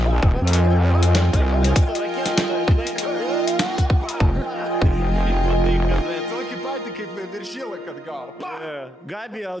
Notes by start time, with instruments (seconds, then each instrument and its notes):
Already playing: wobble bass A#1, analog synth pad F4 D#5 G5 G#5, ambient pad F4 A#4
0.23 wobble bass D#1, kick
0.41 wobble bass F2
0.47 closed hi-hat
0.53 closed hi-hat
0.68 ambient pad D#5
1.03 closed hi-hat
1.15 snare, closed hi-hat
1.33 wobble bass C2, kick, closed hi-hat
1.64 closed hi-hat
1.76 kick, closed hi-hat
1.95 closed hi-hat
2.26 snare, closed hi-hat
2.38 snare, closed hi-hat
2.68 kick
2.87 closed hi-hat
2.98 closed hi-hat
3.48 closed hi-hat
3.59 snare, closed hi-hat
3.78 kick, closed hi-hat
3.90 kick
4.09 closed hi-hat
4.20 wobble bass F1, ambient pad F4, analog synth pad F4 D#5 G5 G#5, kick
4.32 ambient pad A#4
4.42 ambient pad D#5
4.82 wobble bass F1, kick